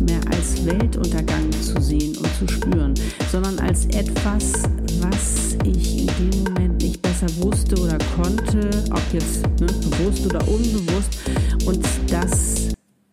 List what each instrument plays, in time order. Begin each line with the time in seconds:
Already playing: wobble bass A1
0.08 open hi-hat
0.22 closed hi-hat
0.32 wobble bass C2, kick, snare
0.56 open hi-hat
0.70 wobble bass A1, cross-stick, closed hi-hat
0.80 kick
0.94 closed hi-hat
1.04 wobble bass A1, open hi-hat
1.18 closed hi-hat
1.28 kick, snare
1.42 wobble bass A1, closed hi-hat
1.52 snare, open hi-hat
1.66 closed hi-hat
1.76 wobble bass C2, kick
1.90 closed hi-hat
2.00 open hi-hat
2.14 open hi-hat
2.24 kick, snare
2.48 wobble bass A1, open hi-hat
2.62 wobble bass A1, cross-stick, closed hi-hat
2.72 wobble bass A1, kick
2.86 wobble bass A1
2.96 open hi-hat
3.10 closed hi-hat
3.20 kick, snare
3.34 closed hi-hat
3.44 open hi-hat
3.58 wobble bass C2, closed hi-hat
3.68 wobble bass A1, kick
3.82 closed hi-hat
3.92 open hi-hat
4.06 closed hi-hat
4.16 wobble bass C2, kick, snare
4.40 open hi-hat
4.54 wobble bass A1, cross-stick, closed hi-hat
4.64 kick
4.88 wobble bass A1, open hi-hat
5.02 closed hi-hat
5.12 kick, snare
5.26 wobble bass A1, closed hi-hat
5.36 snare, open hi-hat
5.50 closed hi-hat
5.60 wobble bass A1, kick
5.74 closed hi-hat
5.84 open hi-hat
5.98 open hi-hat
6.08 wobble bass A1, kick, snare
6.32 wobble bass A1, open hi-hat
6.46 cross-stick, closed hi-hat
6.56 wobble bass A1, kick
6.70 wobble bass A1
6.80 open hi-hat
6.94 closed hi-hat
7.04 kick, snare
7.18 closed hi-hat
7.28 open hi-hat
7.42 wobble bass C2, closed hi-hat
7.52 wobble bass A1, kick
7.66 closed hi-hat
7.76 open hi-hat
7.90 closed hi-hat
8.00 wobble bass C2, kick, snare
8.24 open hi-hat
8.38 wobble bass A1, cross-stick, closed hi-hat
8.48 kick
8.62 closed hi-hat
8.72 wobble bass A1, open hi-hat
8.86 closed hi-hat
8.96 kick, snare
9.10 wobble bass A1, closed hi-hat
9.20 snare, open hi-hat
9.34 closed hi-hat
9.44 wobble bass A1, kick
9.58 closed hi-hat
9.68 wobble bass A1, cross-stick, open hi-hat
9.82 open hi-hat
9.92 kick, snare
10.06 wobble bass C2, closed hi-hat
10.16 open hi-hat
10.30 wobble bass A1, cross-stick, closed hi-hat
10.40 wobble bass A1, kick, crash
10.54 wobble bass A1
10.64 open hi-hat
10.78 closed hi-hat
10.88 kick, snare
11.02 closed hi-hat
11.12 open hi-hat
11.26 wobble bass C2, closed hi-hat
11.36 wobble bass A1, kick
11.50 closed hi-hat
11.60 open hi-hat
11.74 closed hi-hat
11.84 wobble bass C2, kick, snare
12.08 open hi-hat
12.22 wobble bass A1, cross-stick, closed hi-hat
12.32 kick
12.56 wobble bass A1, open hi-hat
12.70 closed hi-hat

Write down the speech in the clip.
mehr als Weltuntergang zu sehen und zu spüren, sondern als etwas, was ich in dem Moment nicht besser wusste oder konnte, ob jetzt ne, bewusst oder unbewusst, und das